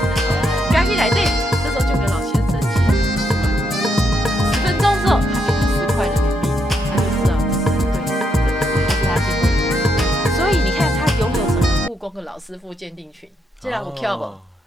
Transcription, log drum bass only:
0.03 F1
0.30 F1
0.43 G1
0.71 F1
1.12 F1
1.52 F1
1.94 C2
2.07 F1
2.35 G#1
2.49 A#1
2.76 F1
2.89 F1
3.30 F1
3.98 A#1
4.12 G#1
4.40 F1
4.67 F1
4.80 G#1
5.07 F1
5.48 F1
5.89 F1
6.43 C2
6.98 F1
7.25 F1
7.66 F1
8.34 A#1
8.48 G1
8.75 F1
9.03 F1
9.16 G1
9.43 F1
9.85 F1
10.25 F1
10.80 C2
11.07 G#1
11.21 F1
11.49 F1
11.62 F1

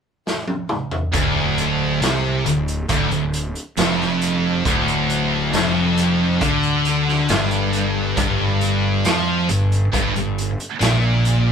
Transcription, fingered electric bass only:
1.14 D1
2.01 C2
2.45 D1
2.89 D1
3.11 D1
3.78 F1
4.66 D1
5.53 F1
6.41 D2
7.29 G1
8.17 G1
9.06 F2
9.49 G1
9.93 G1
10.16 G1
10.81 A#1

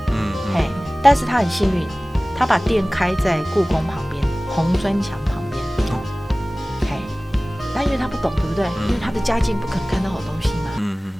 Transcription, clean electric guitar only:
0.08 A#4
0.33 C5
0.60 A#4
0.86 G4
1.11 F4
1.37 F4
1.64 G4
1.89 G#4
2.15 A#4
2.41 G#4
2.92 G4
3.19 F4
3.44 F4
3.70 G4
3.96 A#4
4.22 A#4
4.47 C5
4.74 A#4
5.00 G#4
5.26 F4
5.52 F4
5.78 G4
6.04 G#4
6.30 A#4
6.57 G#4
7.08 G4
7.33 F4
7.59 F4
7.85 G4
8.11 G#4
8.37 A#4
8.63 C5
8.89 A#4
9.14 G4
9.40 F4
9.67 F4
9.93 G4
10.19 G#4
10.45 A#4
10.71 G#4

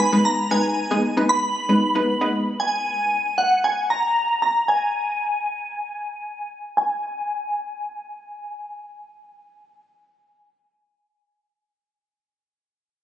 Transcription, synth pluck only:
0.13 G#3 B3 D#4 B4
0.51 G#3 B3 D#4 B4
0.91 G#3 B3 D#4 G#4
1.17 G#3 B3 D#4 B4
1.69 G#3 B3 D#4 B4
1.95 G#3 B3 D#4 B4
2.21 G#3 B3 D#4 B4

